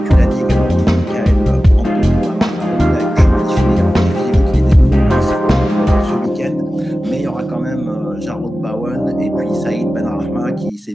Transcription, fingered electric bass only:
0.11 0.23 F2 loud
0.49 0.62 C2 medium
0.69 0.81 F2 medium
0.87 1.00 F2 medium
1.46 1.58 C2 medium
2.03 2.15 F1 medium
2.80 2.92 D#2 medium
3.18 3.31 F2 medium
3.57 3.69 C2 medium
3.77 3.88 F2 medium
3.95 4.08 F2 medium
4.54 5.10 C2 medium
5.10 5.23 F1 medium
5.30 muted fingered electric bass stroke soft
5.49 5.62 C2 medium

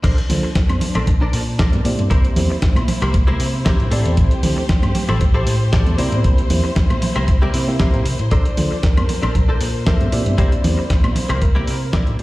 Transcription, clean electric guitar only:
0.03 0.18 D4 loud
0.03 0.18 A4 medium
0.03 0.18 A#4 loud
0.03 0.18 C5 loud
0.30 muted clean electric guitar stroke soft
0.43 muted clean electric guitar stroke medium
0.55 muted clean electric guitar stroke soft
0.69 muted clean electric guitar stroke soft
0.95 1.07 D4 medium
0.95 1.07 A4 medium
0.95 1.08 A#4 medium
0.95 1.08 C5 medium
1.21 1.40 D4 loud
1.21 1.40 A4 loud
1.21 1.41 A#4 loud
1.21 1.41 D5 loud
1.59 1.85 D4 medium
1.59 1.85 A4 medium
1.59 1.85 A#4 medium
1.59 1.85 D5 medium
2.10 2.24 E4 loud
2.10 2.25 G4 loud
2.10 2.25 A#4 loud
2.10 2.25 C5 loud
2.36 muted clean electric guitar stroke soft
2.50 muted clean electric guitar stroke medium
2.62 muted clean electric guitar stroke soft
2.76 muted clean electric guitar stroke soft
3.02 3.14 E4 medium
3.02 3.14 G4 medium
3.02 3.14 A#4 medium
3.02 3.15 C5 loud
3.27 3.47 E4 loud
3.27 3.47 G4 loud
3.27 3.47 A#4 medium
3.27 3.47 C5 loud
3.65 3.89 E4 medium
3.65 3.90 G4 medium
3.65 3.91 A#4 medium
3.65 3.91 C5 medium
3.91 4.33 E4 loud
3.91 4.34 G4 medium
3.91 4.34 A4 medium
3.91 4.34 C5 loud
4.42 muted clean electric guitar stroke soft
4.57 muted clean electric guitar stroke medium
4.69 muted clean electric guitar stroke soft
4.83 muted clean electric guitar stroke soft
5.09 5.21 E4 medium
5.09 5.21 G4 medium
5.09 5.21 A4 medium
5.09 5.21 C5 loud
5.34 5.54 E4 loud
5.34 5.54 G4 loud
5.34 5.54 A4 loud
5.34 5.54 C5 loud
5.72 5.97 E4 medium
5.72 5.97 G4 medium
5.72 5.98 A4 medium
5.72 5.99 D5 loud
5.98 6.40 E4 loud
5.98 6.41 G4 medium
5.98 6.41 A#4 medium
5.98 6.41 C5 loud
6.50 muted clean electric guitar stroke soft
6.64 muted clean electric guitar stroke medium
6.76 muted clean electric guitar stroke soft
6.90 muted clean electric guitar stroke soft
7.16 7.28 E4 medium
7.16 7.28 G4 medium
7.16 7.28 A#4 medium
7.16 7.28 C5 loud
7.42 7.61 E4 loud
7.42 7.61 G4 loud
7.42 7.61 A#4 loud
7.42 7.61 D5 loud
7.79 8.05 E4 medium
7.79 8.06 G4 medium
7.79 8.06 A#4 medium
7.79 8.06 C5 medium
8.31 8.45 D4 loud
8.31 8.46 A4 loud
8.31 8.46 A#4 medium
8.31 8.46 C5 loud
8.57 muted clean electric guitar stroke soft
8.71 muted clean electric guitar stroke medium
8.83 muted clean electric guitar stroke soft
8.97 muted clean electric guitar stroke soft
9.22 9.35 D4 medium
9.22 9.35 A4 medium
9.22 9.35 A#4 medium
9.22 9.35 C5 medium
9.48 9.68 D4 loud
9.48 9.68 A4 loud
9.48 9.68 A#4 medium
9.48 9.68 C5 loud
9.86 10.12 D4 medium
9.86 10.13 A4 medium
9.86 10.13 A#4 medium
9.86 10.13 C5 loud
10.38 10.52 E4 loud
10.38 10.52 G4 loud
10.38 10.53 A#4 medium
10.38 10.53 C5 loud
10.63 muted clean electric guitar stroke soft
10.78 muted clean electric guitar stroke medium
10.90 muted clean electric guitar stroke soft
11.03 muted clean electric guitar stroke soft
11.29 11.41 E4 medium
11.29 11.42 G4 medium
11.29 11.42 A#4 medium
11.29 11.42 C5 loud
11.55 11.74 E4 loud
11.55 11.75 G4 loud
11.55 11.75 A#4 loud
11.55 11.75 D5 loud
11.93 12.18 E4 medium
11.93 12.18 G4 medium
11.93 12.19 A#4 medium
11.93 12.20 D5 medium
12.19 12.23 E4 medium
12.19 12.23 G4 loud
12.19 12.23 A4 medium

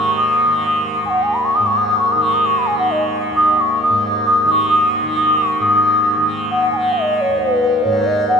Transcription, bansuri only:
0.00 0.16 C#6 medium
0.16 0.81 D#6 medium
1.05 1.11 G#5 medium
1.10 1.24 F#5 medium
1.23 1.36 G#5 medium
1.34 1.47 B5 medium
1.45 1.57 C#6 medium
1.55 1.68 D#6 loud
1.67 1.78 C#6 medium
1.77 1.87 D#6 medium
1.88 1.98 D#6 medium
1.99 2.14 C#6 medium
2.12 2.24 D#6 medium
2.23 2.35 C#6 medium
2.34 2.47 D#6 medium
2.46 2.60 C#6 medium
2.58 2.68 B5 medium
2.67 2.78 G#5 medium
2.79 2.93 F#5 medium
2.91 3.02 D#5 medium
3.36 3.62 D#6 loud
3.60 3.82 C#6 medium
3.83 4.03 D#6 medium
4.26 4.48 D#6 loud
4.48 4.69 C#6 medium
4.48 4.52 D#6 medium
4.69 4.91 D#6 medium
5.16 5.39 D#6 medium
5.37 5.60 C#6 medium
5.61 6.24 D#6 medium
6.51 6.71 F#5 medium
6.72 6.78 G#5 medium
6.77 6.95 F#5 medium
6.93 7.17 D#5 medium
7.17 7.22 D#5 medium
7.21 7.41 C#5 medium
7.39 7.85 B4 medium
7.83 8.08 C#5 medium
8.06 8.28 D#5 medium
8.28 8.40 F#5 loud

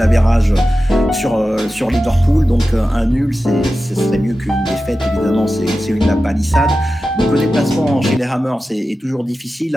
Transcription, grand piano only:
0.07 0.53 E5 medium
0.58 0.90 F#5 medium
0.89 1.05 G#3 medium
0.89 1.05 B3 medium
0.89 1.05 D#4 medium
0.89 1.05 F#4 medium
0.89 1.07 E5 medium
1.09 1.89 F#5 medium
1.94 2.57 F5 medium
3.45 3.60 G#3 medium
3.45 3.60 C4 medium
3.45 3.60 D4 medium
3.45 3.60 F4 medium
3.96 4.11 G3 medium
3.96 4.11 A3 soft
3.96 4.12 D4 medium
3.96 4.12 G4 medium
4.49 4.65 G5 medium
4.67 4.99 E5 medium
5.01 5.47 E5 medium
5.16 5.94 G3 medium
5.16 5.94 A3 medium
5.16 5.94 D4 soft
5.16 5.94 E4 medium
6.00 6.16 G3 medium
6.00 6.16 A#3 medium
6.00 6.16 C#4 soft
6.00 6.16 D#4 medium
6.54 6.69 A#5 medium
6.66 6.70 F#5 medium
6.71 7.02 G5 medium
7.03 7.50 G5 medium
7.18 7.49 F#3 medium
7.18 7.50 A3 medium
7.18 7.50 C4 medium
7.18 7.50 E4 medium
7.52 7.97 G3 medium
7.52 7.97 A#3 medium
7.52 7.97 C#4 soft
7.52 7.97 F4 medium
8.03 8.17 G#2 soft
8.03 8.17 G3 soft
8.03 8.17 A#3 soft
8.03 8.17 C4 soft
8.03 8.17 D#4 medium

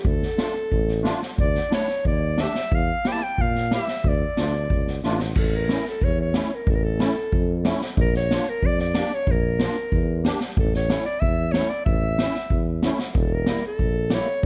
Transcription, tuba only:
0.05 0.25 D2 medium
0.72 1.12 A1 medium
1.38 1.58 D2 medium
2.05 2.45 D#2 medium
2.72 2.92 E2 medium
3.38 3.78 A#2 medium
4.04 4.24 D2 medium
4.37 4.67 D2 medium
4.70 5.00 C#2 medium
5.04 5.33 A1 medium
5.36 5.75 A1 medium
6.02 6.41 E2 medium
6.67 7.06 A1 medium
7.33 7.72 F2 medium
7.98 8.37 A#1 loud
8.62 9.01 F2 medium
9.28 9.66 A#1 medium
9.92 10.31 E2 medium
10.57 10.96 A1 medium
11.22 11.60 E2 medium
11.87 12.25 A1 medium
12.51 12.89 E2 medium
13.15 13.54 E1 medium
13.80 14.18 A#1 medium

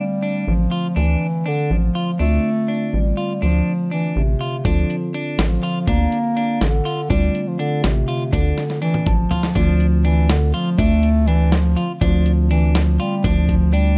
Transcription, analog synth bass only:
0.48 0.67 A1 medium
0.97 1.16 D2 medium
1.70 1.90 A1 loud
2.20 2.39 D2 medium
2.93 3.13 A1 medium
3.43 3.62 D2 medium
4.16 4.35 A1 loud
4.65 4.84 D2 medium
5.38 5.58 A1 medium
5.87 6.07 D2 medium
6.61 6.81 A1 loud
7.10 7.30 D2 medium
7.84 8.03 A1 medium
8.33 8.52 D2 medium
9.07 9.26 A1 medium
9.56 10.53 D2 loud
10.79 11.75 D2 medium
12.01 12.98 D2 loud
13.24 13.98 D2 medium

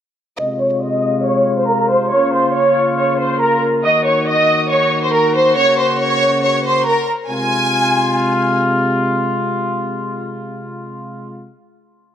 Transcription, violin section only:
0.39 0.58 D#5 loud
0.39 0.59 D#6 medium
0.61 0.80 C#5 medium
0.61 0.80 C#6 medium
0.82 1.23 D#5 medium
0.82 1.23 D#6 medium
1.25 1.56 C#5 medium
1.25 1.56 C#6 medium
1.58 1.67 C5 medium
1.58 1.68 C6 medium
1.68 1.88 A#4 medium
1.68 1.88 A#5 medium
1.90 2.09 C5 medium
1.90 2.10 C6 medium
2.11 2.31 C#5 loud
2.11 2.31 C#6 medium
2.33 2.52 C5 medium
2.33 2.53 C6 medium
2.55 2.95 C#5 medium
2.55 2.96 C#6 medium
2.98 3.17 C#5 medium
2.98 3.18 C#6 medium
3.19 3.39 C5 medium
3.19 3.39 C6 medium
3.41 3.60 A#4 medium
3.41 3.61 A#5 medium
3.84 4.04 D#5 medium
3.84 4.04 D#6 medium
4.06 4.25 C#5 medium
4.06 4.26 C#6 medium
4.27 4.68 D#5 medium
4.27 4.68 D#6 medium
4.70 5.01 C#5 medium
4.70 5.01 C#6 medium
5.03 5.12 C5 medium
5.03 5.13 C6 medium
5.13 5.33 A#4 medium
5.13 5.33 A#5 medium
5.35 5.55 C5 medium
5.35 5.55 C6 medium
5.57 5.76 C#5 loud
5.57 5.77 C#6 medium
5.79 5.98 C5 medium
5.79 5.98 C6 medium
6.00 6.41 C#5 medium
6.00 6.41 C#6 medium
6.43 6.63 C#5 medium
6.43 6.63 C#6 medium
6.65 6.84 C5 medium
6.65 6.85 C6 medium
6.86 7.06 A#4 medium
6.86 7.06 A#5 medium
7.29 8.55 G#5 medium

